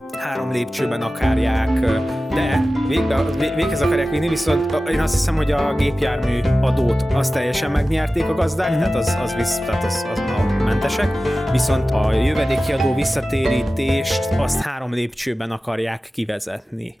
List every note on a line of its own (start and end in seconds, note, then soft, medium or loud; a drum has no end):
0.00 1.50 C4 medium
0.00 0.90 G4 medium
0.00 0.15 D5 medium
0.13 0.78 E5 medium
0.35 1.27 G2 medium
0.78 1.27 D3 medium
0.78 1.82 E5 medium
1.01 2.12 D5 medium
1.21 1.77 C2 medium
1.21 1.87 C3 medium
1.21 1.67 C4 medium
1.21 djembe bass medium
1.45 2.09 D4 medium
1.55 djembe slap soft
1.55 djembe tone soft
1.67 1.77 C4 medium
1.67 2.98 A4 medium
1.87 2.05 C3 medium
1.87 2.58 C3 medium
1.87 2.33 E4 medium
1.87 djembe slap soft
1.87 djembe bass medium
1.98 djembe slap soft
1.98 djembe tone medium
2.09 3.78 D4 soft
2.09 djembe slap medium
2.20 djembe slap soft
2.30 2.49 C2 medium
2.30 2.58 G3 medium
2.30 2.42 D4 medium
2.42 djembe tone medium
2.52 2.89 A1 medium
2.52 2.74 C4 medium
2.52 djembe bass medium
2.64 djembe slap medium
2.75 2.98 D4 medium
2.75 3.40 F5 medium
2.85 djembe tone soft
2.95 3.17 E2 medium
2.95 3.89 A2 medium
2.95 3.06 E4 medium
2.95 4.20 B4 medium
3.07 djembe slap soft
3.17 3.54 A1 medium
3.17 3.63 E4 medium
3.17 djembe slap medium
3.17 djembe bass medium
3.28 djembe tone medium
3.40 3.89 E3 medium
3.40 4.40 F5 medium
3.61 3.82 A1 medium
3.61 3.85 G4 medium
3.61 4.55 E5 medium
3.61 djembe slap medium
3.72 djembe tone medium
3.82 4.38 F1 medium
3.82 4.48 F3 medium
3.82 4.29 F4 medium
3.82 djembe bass medium
4.06 4.71 G4 medium
4.16 djembe slap medium
4.16 djembe tone medium
4.28 4.38 E4 medium
4.28 5.38 D5 medium
4.48 4.67 F2 medium
4.48 5.20 F3 medium
4.48 5.11 F4 medium
4.48 djembe slap soft
4.48 djembe bass medium
4.59 djembe slap soft
4.59 djembe tone medium
4.70 6.13 G4 medium
4.70 djembe slap medium
4.81 djembe slap soft
4.91 5.10 F1 medium
4.91 6.73 C4 medium
5.03 djembe tone medium
5.14 5.51 G1 medium
5.14 djembe bass medium
5.24 djembe slap medium
5.37 6.01 E5 medium
5.47 djembe tone medium
5.57 5.80 D2 medium
5.57 6.50 G2 medium
5.57 6.88 A4 medium
5.68 djembe slap soft
5.79 6.16 G1 medium
5.79 djembe slap medium
5.79 djembe bass medium
5.90 djembe tone soft
6.02 6.50 D3 medium
6.02 7.05 E5 medium
6.02 djembe slap soft
6.22 6.45 G1 medium
6.22 7.34 D5 medium
6.22 djembe slap medium
6.34 djembe tone soft
6.44 7.00 C2 loud
6.44 7.09 C3 medium
6.44 djembe bass medium
6.67 7.32 D4 medium
6.78 djembe slap medium
6.78 djembe tone soft
6.89 8.20 A4 medium
7.09 7.28 C3 medium
7.09 7.81 C3 medium
7.09 djembe slap soft
7.09 djembe bass medium
7.22 djembe slap soft
7.22 djembe tone medium
7.33 9.01 D4 medium
7.33 djembe slap medium
7.44 djembe slap soft
7.53 7.72 C2 medium
7.53 7.81 G3 medium
7.66 djembe tone soft
7.76 8.13 A1 loud
7.76 djembe bass medium
7.87 djembe slap soft
7.98 8.64 F5 medium
8.09 djembe tone soft
8.20 8.41 E2 medium
8.20 9.12 A2 medium
8.20 9.43 B4 medium
8.31 djembe slap soft
8.41 8.78 A1 medium
8.41 djembe slap medium
8.41 djembe bass medium
8.52 djembe tone soft
8.63 9.12 E3 medium
8.63 9.18 F5 medium
8.63 djembe slap soft
8.84 9.07 A1 medium
8.84 9.07 E5 medium
8.84 djembe slap medium
8.97 djembe tone soft
9.07 9.62 F1 loud
9.07 9.72 F3 medium
9.07 9.46 E5 medium
9.07 djembe bass medium
9.18 9.39 F5 medium
9.29 10.22 G5 medium
9.40 10.39 F5 medium
9.40 djembe slap medium
9.40 djembe tone medium
9.51 9.79 E5 medium
9.62 10.05 D5 medium
9.72 9.91 F2 medium
9.72 10.44 F3 medium
9.72 9.94 C5 medium
9.72 djembe bass medium
9.84 10.23 B4 medium
9.84 djembe tone soft
9.95 10.17 C5 medium
9.95 djembe slap medium
10.05 11.16 D5 medium
10.16 10.35 F1 medium
10.16 11.97 C4 medium
10.16 11.36 C5 medium
10.28 11.51 B4 medium
10.28 djembe tone medium
10.37 10.74 G1 loud
10.37 10.59 A4 medium
10.37 djembe bass medium
10.49 10.70 G4 medium
10.49 djembe slap soft
10.60 10.92 A4 medium
10.71 11.03 G4 medium
10.71 djembe tone soft
10.81 11.04 D2 medium
10.81 11.75 G2 medium
10.81 11.14 F4 medium
10.92 12.24 A4 medium
10.92 djembe slap soft
11.02 11.40 G1 medium
11.02 11.25 G4 medium
11.02 djembe slap medium
11.02 djembe bass medium
11.14 11.36 F4 medium
11.14 djembe tone soft
11.25 11.75 D3 medium
11.25 12.67 G4 medium
11.36 12.63 F4 medium
11.36 djembe slap soft
11.47 11.66 B1 medium
11.47 12.56 E4 medium
11.47 djembe slap medium
11.59 11.91 D4 medium
11.59 djembe tone soft
11.68 12.24 C2 loud
11.68 13.06 C3 medium
11.68 djembe bass medium
11.92 13.60 D4 medium
12.04 djembe slap medium
12.04 djembe tone medium
12.13 12.35 C4 medium
12.25 djembe bass medium
12.35 12.72 C2 medium
12.35 14.15 C4 medium
12.35 12.49 E5 medium
12.50 12.65 E5 medium
12.57 14.14 E4 medium
12.57 djembe slap medium
12.57 djembe tone medium
12.66 12.79 E5 medium
12.78 12.97 G2 medium
12.78 13.06 G3 medium
12.78 13.02 G5 loud
12.78 djembe bass medium
13.01 13.38 A1 loud
13.01 13.42 E5 medium
13.01 djembe tone medium
13.13 djembe slap medium
13.22 14.26 E5 medium
13.35 djembe bass medium
13.44 13.63 A1 medium
13.44 14.37 A2 medium
13.44 14.07 D5 medium
13.56 djembe tone medium
13.66 14.32 E2 medium
13.66 djembe slap medium
13.88 14.37 E3 medium
13.88 djembe bass medium
14.10 14.62 A4 medium
14.10 14.51 C5 medium
14.10 djembe slap medium
14.10 djembe tone medium
14.31 14.62 F1 loud
14.31 14.62 F3 medium
14.31 djembe bass medium
14.55 14.62 G4 medium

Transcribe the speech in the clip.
három lépcsőben akarják, de végbe, vé- véghez akarják vinni, viszont én azt hiszem, hogy a gépjármű adót azt teljesen megnyerték a gazdák, uh-huh. tehát, az, az, visz, tehát az, az a mentesek, viszont a jövedéki adó visszatérítést azt három lépcsőben akarják kivezetni.